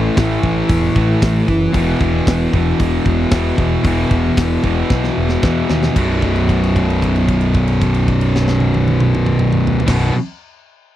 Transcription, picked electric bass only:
0.17 0.35 A1 loud
0.43 0.61 A1 medium
0.70 0.88 E1 medium
0.96 1.14 A1 medium
1.23 1.41 A1 medium
1.49 1.67 F#1 medium
1.74 1.93 E1 medium
2.02 2.20 E1 medium
2.28 2.46 E1 medium
2.54 2.72 E1 medium
2.80 2.98 E1 loud
3.06 3.24 E1 medium
3.33 3.51 E1 medium
3.58 3.76 E1 medium
3.86 4.04 E1 medium
4.11 4.30 E1 medium
4.38 4.56 E1 medium
4.64 4.82 E1 medium
4.91 5.09 B1 medium
5.18 5.36 E1 medium
5.43 5.62 E2 medium
5.70 5.88 D#2 medium
5.97 9.78 B0 medium
9.88 10.10 B0 medium

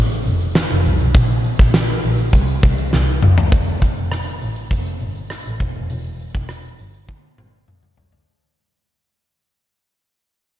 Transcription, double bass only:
0.00 0.18 A1 loud
0.26 0.48 F1 medium
0.70 0.81 F1 medium
0.85 0.96 C2 medium
1.00 1.11 B1 medium
1.15 1.37 A#1 loud
1.59 1.82 A#1 loud
2.04 2.26 A#1 medium
2.33 2.56 C2 loud
2.63 2.85 C2 loud
2.93 3.15 C2 loud
3.22 3.34 F#1 medium
3.52 3.74 F1 medium
3.97 4.19 F1 medium
4.42 4.64 A1 medium
4.71 4.93 F1 medium
5.01 5.23 G1 medium
5.46 5.57 A1 medium
5.60 5.71 E1 medium
5.76 5.87 F1 medium
5.90 6.01 E1 loud
6.35 6.46 E1 medium
6.79 7.12 G1 medium
7.39 7.61 G1 medium
7.98 8.20 F1 medium

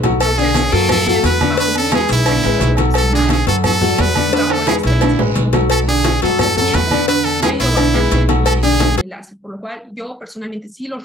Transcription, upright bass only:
0.00 0.66 B1 medium
0.72 1.20 F#2 medium
1.23 2.04 E2 medium
2.09 2.41 B1 loud
2.44 2.60 A1 medium
2.61 3.41 B1 loud
3.47 3.95 F#2 loud
3.98 4.79 E2 medium
4.84 5.16 B1 medium
5.19 5.35 A1 medium
5.37 6.17 B1 medium
6.22 6.70 F#2 medium
6.74 7.54 E2 medium
7.60 8.08 B1 medium
8.11 8.92 B1 loud
8.98 9.01 F#2 loud

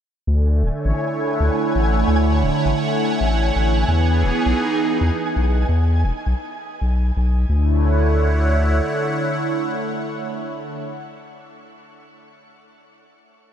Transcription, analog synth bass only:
0.27 0.64 D2 loud
0.63 0.70 D1 medium
0.85 0.92 A1 loud
1.40 1.50 D2 medium
1.75 2.04 A1 medium
2.08 2.44 D2 loud
2.43 2.50 D1 medium
2.66 2.73 A1 loud
3.21 3.51 A1 medium
3.56 3.84 A1 loud
3.88 4.25 E2 loud
4.23 4.31 E1 medium
4.46 4.53 B1 loud
5.01 5.10 E2 medium
5.36 5.65 B1 medium
5.69 6.05 E2 loud
6.04 6.11 E1 medium
6.26 6.34 B1 loud
6.81 7.11 B1 medium
7.17 7.45 B1 medium
7.49 8.81 D2 loud

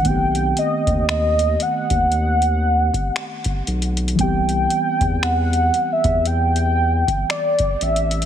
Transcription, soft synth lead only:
0.07 0.58 G5 loud
0.59 1.06 D#5 loud
1.10 1.64 D#5 loud
1.62 3.68 F#5 loud
4.20 5.24 G5 loud
5.23 5.94 F#5 loud
5.92 6.28 E5 loud
6.27 7.30 G5 loud
7.30 7.84 D5 medium
7.83 8.26 E5 medium

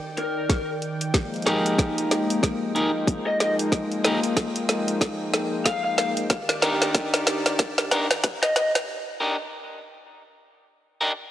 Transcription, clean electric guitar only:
1.46 2.72 D#4 medium
1.46 2.72 G4 medium
1.46 2.72 G#4 medium
1.46 2.72 A#4 medium
2.75 2.90 D#4 medium
2.75 2.90 G4 medium
2.75 2.90 G#4 medium
2.75 2.90 A#4 medium
4.04 4.19 D#4 medium
4.04 4.19 G4 medium
4.04 4.19 G#4 medium
4.04 4.19 A#4 loud
6.62 7.89 D4 medium
6.62 7.89 D#4 medium
6.62 7.89 G4 medium
6.62 7.89 A#4 medium
7.91 8.06 D4 medium
7.91 8.07 D#4 medium
7.91 8.07 G4 medium
7.91 8.06 A#4 medium
9.20 9.36 D4 medium
9.20 9.35 D#4 medium
9.20 9.35 G4 medium
9.20 9.36 A#4 loud
11.01 11.11 D4 medium
11.01 11.11 D#4 medium
11.01 11.11 G4 medium
11.01 11.11 A#4 loud

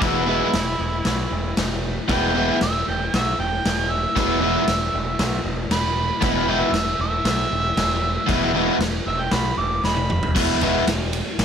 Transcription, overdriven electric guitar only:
0.01 0.22 E2 loud
0.01 0.23 B2 medium
0.01 0.23 E3 loud
0.01 0.23 G#3 medium
0.01 0.23 B3 loud
0.01 0.24 E4 loud
0.26 0.48 E2 loud
0.26 0.48 B2 medium
0.26 0.49 E3 medium
0.26 0.49 G#3 medium
0.26 0.49 B3 medium
0.26 0.50 E4 loud
2.08 2.30 E2 medium
2.08 2.30 B2 medium
2.08 2.30 E3 medium
2.08 2.31 G#3 medium
2.08 2.31 B3 medium
2.08 2.31 E4 loud
2.34 2.55 E2 loud
2.34 2.56 B2 loud
2.34 2.56 E3 loud
2.34 2.56 G#3 loud
2.34 2.57 B3 loud
2.34 2.57 E4 loud
4.16 4.37 E2 medium
4.16 4.37 B2 medium
4.16 4.37 E3 medium
4.16 4.38 G#3 medium
4.16 4.38 B3 loud
4.16 4.38 E4 loud
4.40 4.62 E2 loud
4.40 4.63 B2 loud
4.40 4.63 E3 loud
4.40 4.63 G#3 loud
4.40 4.63 B3 medium
4.40 4.64 E4 loud
6.21 6.43 E2 medium
6.21 6.43 B2 loud
6.21 6.44 E3 loud
6.21 6.44 G#3 medium
6.21 6.44 B3 loud
6.25 6.45 E4 loud
6.47 6.69 E2 medium
6.47 6.69 B2 medium
6.47 6.69 E3 medium
6.47 6.70 G#3 loud
6.47 6.70 B3 loud
6.47 6.70 E4 loud
8.27 8.49 E2 loud
8.27 8.49 B2 medium
8.27 8.50 E3 loud
8.27 8.50 G#3 medium
8.27 8.50 B3 medium
8.27 8.50 E4 medium
8.53 8.75 E2 medium
8.53 8.75 B2 loud
8.53 8.76 E3 loud
8.53 8.76 G#3 loud
8.53 8.76 B3 loud
8.53 8.76 E4 loud
10.35 10.56 E2 medium
10.35 10.57 B2 medium
10.35 10.57 E3 loud
10.35 10.57 G#3 loud
10.35 10.58 B3 medium
10.35 10.58 E4 loud
10.61 10.82 E2 medium
10.61 10.82 B2 medium
10.61 10.83 E3 medium
10.61 10.83 G#3 loud
10.61 10.83 B3 loud
10.61 10.84 E4 loud

